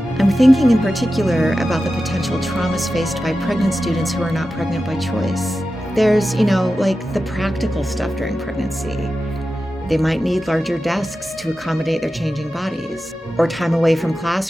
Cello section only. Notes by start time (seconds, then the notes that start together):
0.05 F2
2.25 F2
4.52 F#2
5.75 B2
7.07 C#3
8.48 C#3
9.82 F#2
10.98 C#2
12.13 A#2
13.26 A#2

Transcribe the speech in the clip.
I'm thinking in particular about the potential traumas faced by pregnant students who are not pregnant by choice. There's, you know, like the practical stuff during pregnancy. They might need larger desks to accommodate their changing bodies, or time away from class